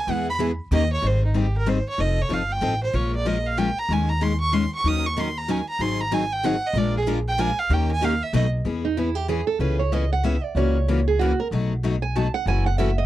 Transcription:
0.00 G#5
0.07 E2 E3 G#3 B3 E4 G#4 F#5
0.29 B5
0.39 E3 G#3 B3 E4 G#4
0.71 D#2 D#3 A#3 C#4 G4 A#4 D#5
0.92 C#5
1.02 G#1 D#3 G3 C4 D#4 G#4
1.06 C5
1.25 D#4
1.34 D#3 G3 C4 D#4 G4 G#4
1.57 A#4
1.66 D#3 G3 C4 D#4 G#4 C5
1.89 C#5
1.98 F1 F3 C4 D#4 A4 D#5
2.21 C#5
2.29 G1 F3 C4 D#4 A4
2.33 F5
2.52 G5
2.61 A1 F3 C4 D#4 A4
2.83 C5
2.93 A#1 F3 G#3 C#4 F4 A#4 C#5
3.15 D5
3.25 F3 G#3 C#4 F4 A#4 D#5
3.46 F5
3.57 F3 G#3 C#4 F4 A#4 G5
3.78 A#5
3.89 D#2 D#3 G#3 C#4 D#4 G#4 G#5
4.09 A#5
4.21 D#3 G#3 C#4 D#4 G#4 C6
4.40 C#6
4.52 D#3 G#3 C#4 D#4 G#4 C6
4.75 C#6
4.84 D#2 D#3 F#3 C#4 D#4 A#4 D#6
5.06 C#6
5.17 D#3 F#3 C#4 D#4 A#4 C6
5.38 A#5
5.48 D#3 F#3 C#4 D#4 A#4 G#5
5.69 A#5
5.79 G#1 D#3 F#3 C4 D#4 G#4 C6
6.00 A#5
6.11 D#3 F#3 C4 D#4 G#4 G#5
6.33 G5
6.44 D#3 F#3 C4 D#4 G#4 F#5
6.66 D#5
6.73 A#1 F3 G#3 D4 F4 A#4
6.78 D5
6.97 G#4
7.07 F3 G#3 D4 F4 A#4
7.28 G5
7.38 F3 G#3 D4 F4 A#4 G#5
7.58 F5
7.69 D#2 D#3 A#3 C#4 G4 A#4 G5
7.91 G#5
8.01 D#3 A#3 C#4 G4 A#4 F5
8.23 E5
8.33 B1 B2 F#3 A3 D#4 F#4 B4 D#5
8.65 E2 E3 B3 C#4 G#4
8.85 D#4
8.97 E3 B3 C#4 E4 G#4
9.15 G4
9.28 E3 B3 C#4 G#4
9.47 A4
9.59 C#2 C#3 E3 B3 C#4 G#4 B4
9.79 C#5
9.92 C#3 E3 B3 C#4 G#4 D#5
10.13 F#5
10.24 C#3 E3 B3 C#4 G#4 E5
10.44 D5
10.55 C#2 C#3 E3 A#3 C#4 F#4 C#5
10.88 C#3 E3 A#3 C#4 F#4
11.08 G#4
11.19 C#3 E3 A#3 C#4 F#4
11.40 A#4
11.51 B1 B2 F#3 A3 D#4 F#4
11.83 B2 F#3 A3 D#4 F#4
12.02 G#5
12.16 B2 F#3 A3 D#4 F#4 A5
12.34 F#5
12.46 F#1 C#3 E3 F#3 A3 C#4 E4 F#4 A4 G#5
12.66 F#5
12.78 C#3 E3 F#3 A3 C#4 E4 F#4 A4 E5
12.98 D#5

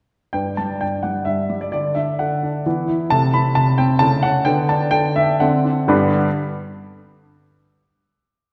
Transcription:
0.33 G2 D4 B4 G5
0.57 G3 A5
0.81 G2 G5
1.03 G3 F#5
1.25 G2 E5
1.50 G3
1.61 D5
1.72 D3 D4 A4 D5
1.95 D4 E5
2.19 D3 F#5
2.43 D4
2.66 E3 B3 E4
2.88 E4
3.10 C3 A3 E4 A5
3.34 C4 B5
3.55 C3 A5
3.78 C4 G5
3.99 C#3 A3 E4 A5
4.23 C#4 F#5
4.45 D3 B3 D4 G5
4.69 D4 A5
4.91 D3 G5
5.16 D4 E5
5.40 D3 C4 D4 F#5
5.65 D4
5.88 G2 D3 B3 D4 G4 B4 B5

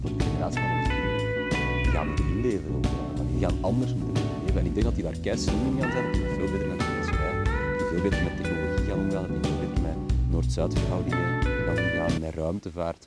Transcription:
0.03 A1 A3 C#4 D4 F#4, snare
0.20 B2 A3 D4 F#4, kick, snare, closed hi-hat, tambourine
0.52 B2, closed hi-hat
0.57 A4
0.70 A3 C#4 D4 F#4
0.85 kick, closed hi-hat
0.90 B4
1.03 A1
1.19 closed hi-hat
1.36 A3 C#4 D4 F#4
1.51 B1 B2 A3 D4 F#4, snare, closed hi-hat, tambourine
1.55 B4
1.84 F#4, kick, closed hi-hat
2.02 D2 A3 C#4 D4 F#4
2.17 A1, kick, closed hi-hat
2.50 muted fingered electric bass stroke, closed hi-hat
2.69 B1 A3 C#4 D4 F#4
2.84 B2 A3 D4 F#4, kick, snare, closed hi-hat, tambourine
3.16 B1, closed hi-hat
3.35 A3 C#4 D4 F#4
3.49 kick, closed hi-hat
3.68 B2
3.82 closed hi-hat
4.00 A1 A3 C#4 D4 F#4
4.16 B2 A3 D4 F#4, snare, closed hi-hat, tambourine
4.33 muted fingered electric bass stroke
4.48 B1, kick, closed hi-hat
4.67 A3 C#4 D4 F#4
4.81 E2, kick, closed hi-hat
5.15 closed hi-hat
5.32 D2 G3 B3 D4 F#4, snare
5.47 E3 B3 D4 G4, kick, snare, closed hi-hat, tambourine
5.81 E3 B4, closed hi-hat
5.99 G3 B3 D4 F#4
6.14 kick, closed hi-hat
6.32 D2
6.47 closed hi-hat
6.64 G3 B3 D4 F#4
6.79 E2 E3 B3 D4 G4 A4, snare, closed hi-hat, tambourine
7.08 G#4
7.13 A4, kick, closed hi-hat
7.30 G2 G3 B3 D4 F#4
7.46 D2 B4, kick, closed hi-hat
7.78 muted fingered electric bass stroke, closed hi-hat
7.96 E2 G3 B3 D4 F#4, snare
8.12 E3 B3 D4 G4 D5, kick, snare, closed hi-hat, tambourine
8.44 E2 B4, closed hi-hat
8.62 G3 B3 D4 F#4
8.78 kick, closed hi-hat
8.95 E3
9.11 closed hi-hat
9.29 D2 G3 B3 D4 F#4
9.44 E3 B3 D4 G4, snare, closed hi-hat, tambourine
9.61 muted fingered electric bass stroke
9.76 C#2, kick, closed hi-hat
9.95 G3 B3 D4 F#4
10.09 B1, kick, closed hi-hat
10.43 closed hi-hat
10.60 A1 A3 C#4 D4 F#4
10.76 B2 F#3 A3 D4, kick, snare, closed hi-hat, tambourine
11.08 B2, closed hi-hat
11.12 A4
11.27 A3 C#4 D4 F#4
11.42 B4, kick, closed hi-hat
11.59 A1
11.76 D5, closed hi-hat
11.93 A3 B3 D4 F#4
12.07 B1 B2 F#3 A3 D4, snare, closed hi-hat, tambourine

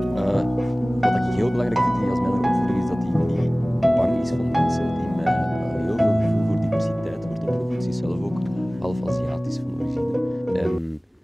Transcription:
Already playing: B2 E3 F#3 A#3 B3 F#4 C#5 D#5 F#5
0.12 F#3
0.34 B1 B2
0.58 B3
0.81 A#3
1.03 F#3 F#5
1.28 F#4
1.55 F#3
1.76 B2 B5
2.03 B3
2.24 A#3
2.44 F#3 G#5
2.69 F#4
2.91 F#3
3.14 E1 E2
3.38 B2
3.62 A#2
3.83 B2 E5
4.08 E4
4.32 B2
4.54 E2 G#5
4.80 G#3
5.04 F#3
5.26 B2 F#5
5.51 E4
5.75 B2
5.99 A1 A2 E5
6.24 E3
6.47 D#3
6.72 E3 C#5
6.98 E4
7.24 E3
7.48 B2 B4
7.78 F#3
8.03 E3
8.31 F#3
8.56 D#4
8.83 F#3
9.07 B2 C#5
9.46 C#4 D#4
9.80 B3 C#4 D#4
9.96 A#4
10.14 C#4 D#4 B4
10.47 F#2 A#4
10.65 F#4

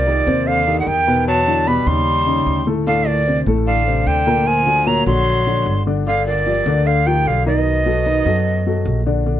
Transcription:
Already playing: C2 A#2 D5
0.07 D#3 D#4 G4
0.27 D#2 C3 C4 C5
0.47 D3 F5
0.67 D#3 D#4 G4
0.80 D3 F#5
0.87 E2 D#3 G5
1.07 B2 B3 B4
1.28 F#3 A5
1.47 D3 D4 E4
1.67 B2 G3 B3 B4 B5
1.87 D#2 C#3 G3 C#4 D#4 C6
2.27 C#3 C#4 D#4
2.47 D2
2.67 A2 A3 A4
2.87 A2 D3 A3 A4 F5
3.07 A#2 D5
3.27 C3 C4 D4
3.46 A1 A2 A3 A4
3.67 D3 F5
3.87 C3 C4 D4
4.06 D2 D3 G5
4.27 A#2 A#3 A#4
4.46 F3 G#5
4.66 D3 D4 F#4
4.86 A#2 F#3 A#3 A#4 A#5
5.06 A#1 D3 F#3 D4 F#4 C6
5.46 D3 D4 F#4
5.66 G1
5.87 D3 D4 D5
6.06 D3 D4 D5 F5
6.27 A#2 D5
6.46 F3 F4 G4
6.66 D2 D3 D4 D5
6.86 D3 F5
7.06 D#3 F3 F4 G4 G5
7.26 B1 D3 F5
7.46 B2 D#3 D#4 D#5
7.86 F#3 F#4 A4
8.06 D#3 D#4 D#5
8.26 F#2 F#3 F#4 A4
8.66 F#3 F#4 A4
8.85 A#1
9.06 D3 D4 D5
9.26 D3 D4 D5

